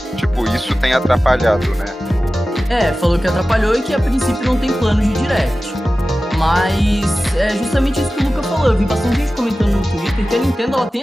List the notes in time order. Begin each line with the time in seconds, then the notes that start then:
Already playing: D#4 G#4 C5 F5
0.12 tambourine, high conga
0.23 F3 F4 G#4 C5 D#5, kick, tambourine
0.46 F1 F3 F4 G#4 C5 D#5, open hi-hat, tambourine
0.59 tambourine
0.69 kick, clap, tambourine, high conga
0.93 F3 F4 A4 C5 D#5, open hi-hat, tambourine
1.06 F1, tambourine
1.17 kick, tambourine
1.29 tambourine, high conga
1.36 A4
1.40 D#2 F3 F4 A4 C5 G5, open hi-hat, tambourine
1.52 F1, tambourine
1.63 kick, clap, tambourine
1.86 open hi-hat, tambourine
2.00 tambourine, high conga
2.10 F3 F4 G#4 A#4 D#5, kick, tambourine
2.23 F1 F3 F4 G#4 A#4 D#5
2.34 F2 F3 F4 G#4 A#4 D5, open hi-hat, tambourine
2.40 A#4
2.47 F3 F4 G#4 A#4 D#5, tambourine
2.57 kick, clap, tambourine, high conga
2.80 G#1 F3 F4 G#4 A#4 F5, open hi-hat, tambourine
2.94 tambourine
3.04 F1 G#4 F5 D#6, kick, tambourine
3.17 high conga
3.27 D#2 F3 F4 G#4 C5 D#5, open hi-hat, tambourine
3.40 F1, tambourine
3.51 kick, clap, tambourine
3.58 C5
3.74 open hi-hat, tambourine
3.88 tambourine, high conga
3.98 F3 F4 G#4 C5 D#5, kick, tambourine
4.21 F1 F3 F4 G#4 C5 D#5, open hi-hat, tambourine
4.34 tambourine
4.44 kick, clap, tambourine, high conga
4.68 F3 F4 A4 C5 D#5, open hi-hat, tambourine
4.78 F1 A4, tambourine
4.92 kick, tambourine
5.04 high conga
5.15 D#2 F3 F4 A4 C5 G5, open hi-hat, tambourine
5.28 F1, tambourine
5.38 kick, clap, tambourine
5.62 A#4 G#5, open hi-hat, tambourine
5.74 tambourine, high conga
5.75 tambourine
5.85 F3 F4 G#4 A#4 D#5, kick, tambourine
5.98 F1 F3 F4 G#4 A#4 D#5
6.09 C2 F3 F4 G#4 A#4 D5, open hi-hat, tambourine
6.22 F3 F4 G#4 A#4 D#5, tambourine
6.32 kick, clap, tambourine, high conga
6.45 F1
6.56 F3 F4 G#4 A#4 F5, open hi-hat, tambourine
6.68 F1, tambourine
6.78 F1 G#4 F5 D#6, kick, tambourine
6.80 tambourine
6.92 high conga
6.96 C5
7.02 D#2 F3 F4 G#4 C5 D#5, open hi-hat, tambourine
7.15 F1, tambourine
7.26 kick, clap, tambourine
7.49 open hi-hat, tambourine
7.62 tambourine, high conga
7.73 F3 F4 G#4 C5 D#5, kick, tambourine
7.96 F1 F3 F4 G#4 C5 D#5, open hi-hat, tambourine
8.09 tambourine
8.20 kick, clap, tambourine, high conga
8.43 F3 F4 A4 C5 D#5, open hi-hat, tambourine
8.49 A4
8.55 F1, tambourine
8.57 tambourine
8.67 kick, tambourine
8.79 tambourine, high conga
8.90 D#2 F3 F4 A4 C5 G5, open hi-hat, tambourine
9.03 F1, tambourine
9.13 kick, clap, tambourine
9.26 tambourine
9.37 A#4 G#5, open hi-hat, tambourine
9.50 tambourine, high conga
9.60 F3 F4 G#4 A#4 D#5, kick, tambourine
9.70 F1 F3 F4 G#4 A#4 D#5
9.84 F1, open hi-hat, tambourine
9.90 A#4
9.96 tambourine
10.07 kick, clap, tambourine, high conga
10.30 F3 F4 G#4 A#4 D#5, open hi-hat, tambourine
10.43 F2, tambourine
10.54 G#4 F5 D#6, tambourine
10.67 high conga
10.77 F3 F4 G#4 C5 D#5, open hi-hat, tambourine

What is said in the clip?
Tipo, isso tem atrapalhado, né? O... É, falou que atrapalhou e que a princípio não tem plano de direct. Mas é justamente isso que o Luca falou. Eu vi bastante gente comentando no Twitter que a Nintendo ela tem